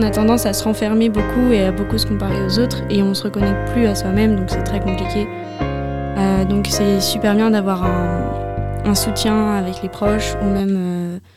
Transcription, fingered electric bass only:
Already playing: G#1
1.17 G#1
1.91 G#1
2.29 C2
3.40 G#1
4.14 G#1
4.51 G#1
5.62 C#2
6.36 C#2
7.83 G1
8.57 G1
10.06 G#1

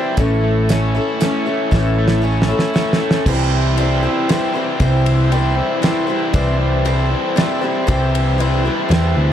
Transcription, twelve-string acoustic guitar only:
Already playing: E3 G3 C4 E4 C5
0.18 A2 E3 A3 C#4 E4 C#5
0.69 A3 C#4 E4 C#5
0.95 A3 C#4 E4 C#5
1.20 A3 C#4 E4 C#5
1.46 A3 C#4 E4 C#5
1.71 A2 E3 A3 C#4 E4 C#5
2.22 A3 C#4 E4 C#5
2.49 A3 C#4 E4 C#5
2.74 A3 C#4 E4 C#5
3.27 C3 E3 G3 C4 E4 C5
3.77 G3 C4 E4 C5
4.03 G3 C4 E4 C5
4.29 G3 C4 E4 C5
4.54 G3 C4 E4 C5
4.80 C3 E3 G3 C4 E4 C5
5.32 G3 C4 E4 C5
5.82 G3 C4 E4 C5
6.07 G3 C4 E4 C5
6.33 C3 E3 G3 C4 E4 C5
6.85 G3 C4 E4 C5
7.36 G3 C4 E4 C5
7.61 G3 C4 E4 C5
7.87 C3 E3 G3 C4 E4 C5
8.38 G3 C4 E4 C5
8.65 G3 C4 E4 C5
8.89 G3 C4 E4 C5

